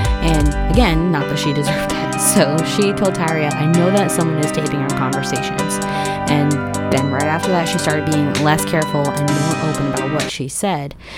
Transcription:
0.00 1.86 D3 medium
0.00 1.91 D3 medium
0.00 0.04 G3 loud
0.00 1.86 B3 medium
0.00 2.01 B3 loud
0.00 0.05 D4 loud
0.00 0.50 G4 medium
0.00 1.86 G4 medium
0.00 0.06 B4 loud
0.00 0.28 G5 medium
0.04 0.29 G1 loud
0.04 0.69 G3 loud
0.04 0.69 D4 loud
0.04 0.70 B4 loud
0.04 1.42 B5 loud
0.04 kick loud
0.04 closed hi-hat medium
0.28 0.40 G#1 loud
0.28 1.66 G5 medium
0.28 closed hi-hat soft
0.34 closed hi-hat medium
0.40 0.73 G1 loud
0.40 kick loud
0.40 closed hi-hat medium
0.46 closed hi-hat medium
0.51 2.58 G4 medium
0.51 closed hi-hat medium
0.74 0.97 G1 loud
0.74 2.19 D4 medium
0.74 kick medium
0.74 open hi-hat medium
1.20 1.53 G3 medium
1.20 1.53 D4 medium
1.20 1.53 B4 loud
1.43 2.42 B5 loud
1.66 1.83 G3 medium
1.66 1.83 D4 medium
1.66 1.88 D5 medium
1.66 1.83 D5 loud
1.66 1.89 G5 medium
1.89 2.13 C3 loud
1.89 5.55 C3 medium
1.89 2.14 G3 loud
1.89 5.55 C4 medium
1.89 2.14 D#4 loud
1.89 9.24 G4 medium
1.89 5.55 D#5 medium
1.89 2.78 G5 loud
1.89 3.27 G5 loud
1.89 closed hi-hat medium
2.13 3.50 D#5 medium
2.13 closed hi-hat medium
2.24 2.48 C3 medium
2.24 2.49 G3 medium
2.24 2.49 D#4 loud
2.36 4.20 C5 medium
2.36 closed hi-hat medium
2.58 2.91 C3 medium
2.58 2.92 D3 loud
2.58 2.91 G3 medium
2.58 4.43 G4 loud
2.58 closed hi-hat medium
2.82 3.04 F5 medium
2.82 closed hi-hat medium
3.04 3.52 C3 medium
3.04 3.53 G3 medium
3.04 3.53 F4 medium
3.04 3.70 D#5 medium
3.04 closed hi-hat medium
3.28 3.74 G5 loud
3.28 closed hi-hat medium
3.51 3.97 D#5 medium
3.51 closed hi-hat medium
3.73 3.98 C3 loud
3.73 3.98 G3 loud
3.73 3.98 D#4 loud
3.73 5.12 G5 loud
3.73 closed hi-hat medium
3.97 5.35 D#5 medium
3.97 closed hi-hat medium
4.09 4.33 C3 medium
4.09 4.33 G3 medium
4.09 4.34 D#4 medium
4.21 5.65 C5 medium
4.21 closed hi-hat medium
4.43 4.76 C3 medium
4.43 4.76 G3 medium
4.43 4.76 D#4 medium
4.43 6.05 G4 medium
4.43 closed hi-hat medium
4.66 closed hi-hat medium
4.89 5.37 C3 medium
4.89 5.38 G3 medium
4.89 5.38 F4 loud
4.89 closed hi-hat medium
5.13 5.81 G5 medium
5.13 closed hi-hat medium
5.36 7.14 D#5 medium
5.36 closed hi-hat medium
5.58 9.24 G2 medium
5.58 9.24 D3 medium
5.58 5.83 G3 loud
5.58 9.24 B3 medium
5.58 5.83 D4 loud
5.58 5.83 B4 loud
5.58 6.47 G5 loud
5.58 6.96 B5 medium
5.58 closed hi-hat medium
5.82 7.19 G5 medium
5.82 closed hi-hat medium
5.94 6.18 G3 medium
5.94 6.18 D4 medium
5.94 6.19 G4 medium
6.05 7.89 G4 medium
6.05 closed hi-hat medium
6.28 6.60 G3 medium
6.28 9.39 B3 loud
6.28 6.61 D4 medium
6.28 6.61 B4 loud
6.28 closed hi-hat medium
6.51 6.73 F5 medium
6.51 closed hi-hat medium
6.73 7.22 D3 medium
6.73 7.22 G3 medium
6.73 7.23 B4 medium
6.73 7.39 D#5 medium
6.73 closed hi-hat medium
6.97 7.42 B5 medium
6.97 closed hi-hat medium
7.20 7.66 G5 medium
7.20 closed hi-hat medium
7.43 7.67 G3 loud
7.43 7.68 D4 medium
7.43 7.68 B4 loud
7.43 8.80 B5 medium
7.43 closed hi-hat medium
7.66 9.04 G5 medium
7.66 closed hi-hat soft
7.73 closed hi-hat medium
7.78 8.02 G3 medium
7.78 8.03 D4 medium
7.78 8.03 B4 medium
7.78 closed hi-hat medium
7.84 closed hi-hat medium
7.89 9.97 G4 medium
7.89 closed hi-hat medium
8.12 8.45 G3 medium
8.12 9.57 D4 medium
8.12 8.45 D4 medium
8.12 8.46 B4 medium
8.12 closed hi-hat medium
8.36 clap loud
8.36 closed hi-hat medium
8.58 9.07 G3 medium
8.58 9.07 D4 medium
8.58 9.07 B4 loud
8.58 closed hi-hat medium
8.81 9.80 B5 medium
8.81 closed hi-hat medium
9.05 9.27 D5 medium
9.05 9.28 G5 medium
9.05 closed hi-hat soft
9.17 closed hi-hat medium
9.28 9.76 C3 loud
9.28 9.76 G3 loud
9.28 9.77 D#4 loud
9.28 10.29 G5 loud
9.28 closed hi-hat medium
9.28 crash loud
9.51 10.29 D#5 medium
9.51 closed hi-hat medium
9.74 10.29 C5 medium
9.74 closed hi-hat medium
9.97 10.29 C3 medium
9.97 10.29 G3 medium
9.97 10.29 D#4 loud
9.97 10.29 G4 loud
9.97 closed hi-hat medium
10.20 clap loud
10.20 closed hi-hat medium

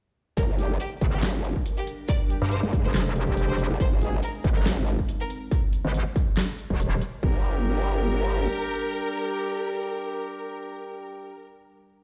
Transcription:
0.37 0.78 G1 medium
0.37 3.77 G3 medium
0.37 3.77 D4 medium
0.37 3.77 A#4 medium
0.37 0.45 A#4 loud
0.37 kick loud
0.37 closed hi-hat medium
0.58 0.70 G3 loud
0.58 0.70 D4 medium
0.58 0.70 G4 loud
0.58 closed hi-hat medium
0.80 0.88 G4 medium
0.80 closed hi-hat medium
1.01 1.21 G1 loud
1.01 kick loud
1.01 closed hi-hat medium
1.13 1.21 G4 medium
1.23 1.54 G1 loud
1.23 snare loud
1.23 clap loud
1.23 closed hi-hat medium
1.44 closed hi-hat medium
1.56 kick medium
1.66 closed hi-hat medium
1.77 1.85 G4 medium
1.87 open hi-hat medium
2.09 2.17 D5 loud
2.09 kick loud
2.09 closed hi-hat medium
2.30 2.37 G3 medium
2.30 2.37 D4 medium
2.30 2.37 G4 loud
2.30 closed hi-hat medium
2.42 2.61 G2 medium
2.51 2.59 C5 loud
2.51 closed hi-hat medium
2.63 2.83 G2 medium
2.73 kick loud
2.73 closed hi-hat medium
2.84 3.68 F1 loud
2.84 2.92 C5 loud
2.94 snare loud
2.94 clap loud
2.94 closed hi-hat medium
3.16 3.79 G3 medium
3.16 3.79 D4 medium
3.16 3.79 G4 loud
3.16 closed hi-hat medium
3.27 kick medium
3.37 closed hi-hat medium
3.49 3.57 C5 loud
3.59 open hi-hat medium
3.70 3.78 G1 loud
3.80 4.21 G#1 loud
3.80 5.50 G#3 medium
3.80 5.50 C4 medium
3.80 5.50 D#4 medium
3.80 3.88 C5 loud
3.80 kick loud
3.80 closed hi-hat medium
4.01 4.13 G#3 medium
4.01 4.13 D#4 medium
4.01 4.13 G#4 loud
4.01 closed hi-hat medium
4.23 4.31 A#4 loud
4.23 closed hi-hat medium
4.44 4.64 G#1 loud
4.44 kick loud
4.44 closed hi-hat medium
4.56 4.64 A#4 loud
4.66 4.97 G#1 loud
4.66 snare loud
4.66 clap loud
4.66 closed hi-hat medium
4.87 closed hi-hat medium
4.99 kick medium
5.09 closed hi-hat medium
5.20 5.28 A#4 loud
5.30 open hi-hat medium
5.51 kick loud
5.51 closed hi-hat medium
5.73 closed hi-hat medium
5.85 6.04 G#1 loud
5.94 closed hi-hat medium
6.16 kick loud
6.16 closed hi-hat soft
6.37 snare loud
6.37 clap medium
6.37 closed hi-hat medium
6.59 closed hi-hat soft
6.70 7.00 D#1 loud
6.70 kick medium
6.80 closed hi-hat medium
7.01 open hi-hat medium
7.23 8.47 G1 loud
7.23 11.42 G3 loud
7.23 11.42 G3 medium
7.23 11.42 D4 medium
7.23 11.42 G4 loud
7.23 11.42 A#4 medium
7.23 11.42 A#4 loud
7.23 kick loud

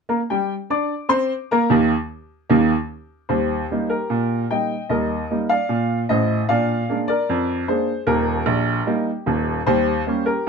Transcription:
0.09 0.20 A#3 medium
0.09 0.20 A#4 medium
0.09 0.20 A#5 medium
0.30 0.52 G3 medium
0.30 0.53 G4 medium
0.30 0.52 G5 medium
0.70 0.92 D4 medium
0.70 0.92 D5 medium
0.70 0.92 D6 medium
1.09 1.31 C4 medium
1.09 1.31 C5 medium
1.09 1.31 C6 medium
1.51 1.69 A#3 medium
1.51 1.73 A#4 medium
1.51 1.72 A#5 medium
1.70 1.92 D#2 medium
1.70 1.91 D#3 medium
1.70 1.92 A#3 medium
1.70 1.92 G4 medium
2.50 2.72 D#2 medium
2.50 2.72 D#3 medium
2.50 2.72 A#3 medium
2.50 2.71 G4 medium
3.29 3.63 D#2 medium
3.29 3.52 G3 soft
3.29 3.86 G4 medium
3.29 3.86 C5 medium
3.71 3.93 G3 soft
3.71 3.93 A#3 medium
3.71 3.93 D#4 medium
3.90 4.46 G4 soft
3.90 4.46 A#4 medium
4.10 4.44 A#2 medium
4.51 4.72 G3 soft
4.51 4.73 A#3 soft
4.51 4.73 D#4 soft
4.51 4.88 D#5 medium
4.51 4.82 G5 medium
4.89 5.23 D#2 medium
4.89 5.13 G3 medium
4.89 5.46 A#4 medium
4.89 5.37 D#5 medium
5.31 5.53 G3 medium
5.31 5.52 A#3 soft
5.31 5.52 D#4 medium
5.49 6.05 D5 medium
5.49 5.97 F5 medium
5.69 6.03 A#2 medium
6.09 6.41 A1 medium
6.09 6.41 A2 medium
6.09 6.47 C5 medium
6.09 6.41 D#5 medium
6.49 6.83 A#2 medium
6.49 6.72 D4 soft
6.49 7.05 D5 medium
6.49 6.96 F5 medium
6.89 7.11 G#3 medium
6.89 7.11 A#3 medium
6.89 7.12 D4 medium
7.08 7.65 A#4 medium
7.08 7.56 D5 medium
7.29 7.63 F2 medium
7.68 7.90 G#3 soft
7.68 7.90 A#3 soft
7.68 7.90 D4 medium
7.68 8.06 G#4 medium
7.68 8.00 C5 medium
8.07 8.39 D#1 medium
8.07 8.39 D#2 medium
8.07 9.23 G4 medium
8.07 9.03 A#4 medium
8.46 8.79 A#1 medium
8.87 9.09 G3 medium
8.87 9.09 A#3 medium
8.87 9.09 D#4 medium
9.26 9.58 D#1 medium
9.26 9.59 D#2 medium
9.67 10.01 D#2 medium
9.67 9.90 G3 medium
9.67 10.23 G4 medium
9.67 10.23 C5 loud
10.07 10.29 G3 medium
10.07 10.29 A#3 soft
10.07 10.30 C#4 medium
10.26 10.49 G4 medium
10.26 10.49 A#4 medium

